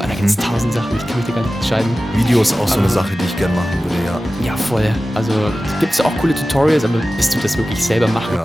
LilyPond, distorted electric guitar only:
\new Staff \with { instrumentName = "Distorted electric guitar" } { \clef bass \time 4/4 \key g \minor \tempo 4 = 172 <g, d g>8 r8 <bes, f bes>8 <d a d'>4 <g, d g>8 <bes, f bes>4 | <g, d g>8 <c g c'>8 <g, d>8 <g, d g>8 <c g c'>4 <g, d g>8 <f, c f>8 | <g, d g>8 r8 <bes, f bes>8 <d a d'>4 <g, d g>8 <bes, f bes>4 | <g, d g>8 <c g c'>8 <g, d>8 <g, d g>8 <c g c'>4 <g, d g>8 <f, c f>8 |
<g, d g>8 r8 <bes, f bes>8 <d a d'>4 <g, d g>8 <bes, f bes>4 | <g, d g>8 <c g c'>8 <g, d>8 <g, d g>8 <f, c f>4 <bes, f bes>4 | }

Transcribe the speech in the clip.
Da gibt Mhm. es tausend Sachen, ich kann mich da gar nicht entscheiden. Video ist auch so eine Sache, die ich gern machen würde, ja. Ja, voll. Also gibt es auch coole Tutorials, aber bis du das wirklich selber machen Ja.